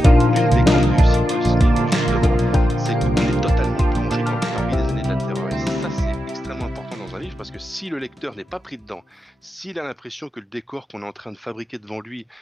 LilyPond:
<<
  \new Staff \with { instrumentName = "FM electric piano" } { \time 4/4 \key c \dorian \tempo 4 = 96 << { r1 | r2 c'''8 <f'' d'''>16 <a'' f'''>16 <f'' d'''>16 <d'' bes''>8 r16 | r1 | r1 | } \\ { <d' f' bes' f''>8. r16 <d' f' bes' ees'' f''>4. r4 <d' f' bes' f''>8 | <d' f' bes' g''>8. r16 <d' f' bes' f''>4. r4 <c' e' g' e''>8~ | <c' e' g' e''>8 r8 <c' e' g' e''>4. r4 <c' e' g' g''>8 | <c' e' g' e''>8. r16 <c' e' g' e''>4. r4 <c' e' g' e''>8 | } >> }
  \new Staff \with { instrumentName = "FM electric piano" } { \clef bass \time 4/4 \key c \dorian bes,4. r2 r8 | bes,4. r2 c8~ | c4 r2 r8 c8~ | c4 r2. | }
  \new Staff \with { instrumentName = "Analog synth pad" } { \time 4/4 \key c \dorian << { f'1 | g'2.~ g'8 e'8~ | e'1~ | e'1 | } \\ { <d bes>1~ | <d bes>2.~ <d bes>8 <c g>8~ | <c g>1~ | <c g>1 | } >> }
  \new Staff \with { instrumentName = "Clean electric guitar" } { \time 4/4 \key c \dorian f8 bes8 f8 d'8 f8 d'8 bes8 f8 | f8 bes8 f8 d'8 f8 d'8 bes8 g8 | g8 bes16 c'16 g8 e'8 g8 e'8 c'8 g8 | g8 c'8 g8 e'8 g8 e'8 c'8 g8 | }
  \new Staff \with { instrumentName = "Picked electric bass" } { \clef bass \time 4/4 \key c \dorian bes,,16 r8 c,16 c,8 bes,,8 r16 bes,,16 bes,8 r16 bes,,16 c,16 ces,16 | bes,,16 r8 c,16 c,8 bes,,8 r16 bes,,16 bes,8 r16 bes,,16 c,16 des,16 | c,16 r8 d,16 d,8 c,8 r16 c,16 c8 r16 c,16 d,16 des,16 | c,16 r8 d,16 d,8 c,8 r16 c16 g,16 c,16 c,16 r16 bes,,16 c,16 | }
  \new DrumStaff \with { instrumentName = "Drums" } \drummode { \time 4/4 <hh bd>16 hh16 hh16 hh16 <hh sn>16 hh16 <hh bd>16 hh16 hh16 hh16 <hh bd>16 hh16 <hh sn>16 hh16 <hh bd>16 hh16 | <hh bd>16 hh16 hh16 hh16 <hh sn>16 hh16 <hh bd>16 hh16 <hh bd>16 hh16 hh16 hh16 <hh sn>16 hh16 <hh bd>16 hh16 | hh16 hh16 hh16 hh16 <hh sn>16 hh16 <hh bd>16 hh16 hh16 hh16 <hh bd>16 hh16 <hh sn>16 hh16 <hh bd>16 hh16 | <hh bd>16 hh16 hh16 hh16 <hh sn>16 hh16 <hh bd>16 hh16 <hh bd>16 hh16 hh16 hh16 <hh tommh>16 hh16 <hh toml>16 <hh tomfh>16 | }
>>